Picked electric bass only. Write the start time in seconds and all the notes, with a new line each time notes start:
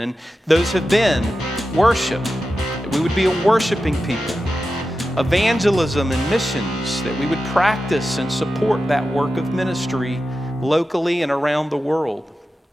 0.56 C2
0.89 C2
1.06 C2
1.24 C2
1.40 C2
1.57 C2
1.75 C2
1.91 C2
2.24 C2
2.40 C2
2.59 C2
2.75 C2
2.91 E2
3.09 D2
3.25 D2
3.59 D2
3.76 D2
3.94 D2
4.10 D2
4.28 E2
4.46 F1
4.63 F1
4.99 F1
5.16 F1
5.36 F1
5.54 F1
5.74 F1
5.93 F1
6.12 C2